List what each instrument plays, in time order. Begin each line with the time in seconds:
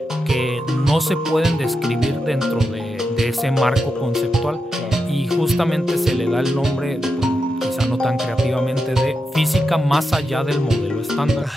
Already playing: kalimba C5
0.10 kalimba D#3 G#5, shekere
0.29 kalimba D#3 A#4 A#5, shekere
0.39 kalimba C6
0.49 kalimba C#6
0.58 kalimba C6
0.68 kalimba D#4 C#6, shekere
0.77 kalimba D#6
0.87 kalimba D#3 A#5, shekere
0.96 kalimba C6
1.06 kalimba A#4 C#6
1.16 kalimba C6
1.25 kalimba D#4 A#5, shekere
1.35 kalimba G#5
1.44 kalimba A#3 G#4 A#5, shekere
1.54 kalimba G#5
1.64 kalimba F4 G5
1.74 kalimba G#5
1.83 kalimba A#3 G5, shekere
1.93 kalimba F5
2.02 kalimba D#4 D#5, shekere
2.12 kalimba C#5
2.22 kalimba C5
2.31 kalimba C#5
2.41 kalimba A#3 C5, shekere
2.50 kalimba A#4
2.60 kalimba A#3, shekere
2.80 kalimba G#5
2.99 kalimba A#4, shekere
3.18 kalimba A#3, shekere
3.38 kalimba A#4 F5
3.57 kalimba A#4 C#5, shekere
3.76 kalimba F4 C5, shekere
3.95 kalimba A#4 C#5
4.14 kalimba F4 C#5, shekere
4.34 kalimba A#4 G#5, shekere
4.54 kalimba G5
4.72 kalimba F3 C#5, shekere
4.91 kalimba F3 D#5, shekere
5.11 kalimba D#5
5.30 kalimba F4, shekere
5.50 kalimba F3, shekere
5.69 kalimba F4 C5
5.88 kalimba F4 G#4, shekere
6.07 kalimba C4 G4, shekere
6.26 kalimba F4 G#4
6.45 kalimba C4 G#4, shekere
6.64 kalimba F4 D#5, shekere
6.84 kalimba C#4
7.03 kalimba C4 G#4, shekere
7.22 kalimba C4 A#5, shekere
7.42 kalimba A#5
7.61 kalimba C5, shekere
7.80 kalimba C4, shekere
8.00 kalimba C5 G5
8.19 kalimba C5 D#5, shekere
8.38 kalimba G4 C#5, shekere
8.57 kalimba C5 D#5
8.77 kalimba G4 D#5, shekere
8.96 kalimba C5 A#5, shekere
9.16 kalimba G#5
9.35 kalimba D#3 D#5, shekere
9.54 kalimba D#3 C#5, shekere
9.74 kalimba C#5
9.93 kalimba D#4, shekere
10.12 kalimba D#3, shekere
10.32 kalimba D#4 A#4
10.51 kalimba D#4 G4, shekere
10.70 kalimba A#3 F4, shekere
10.89 kalimba D#4 G4
11.09 kalimba A#3 G4, shekere
11.28 kalimba D#4 C#5, shekere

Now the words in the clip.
que no se pueden describir dentro de, de ese marco conceptual Claro. y justamente se le da el nombre, bueno, quizá no tan creativamente, de física más allá del modelo estándar.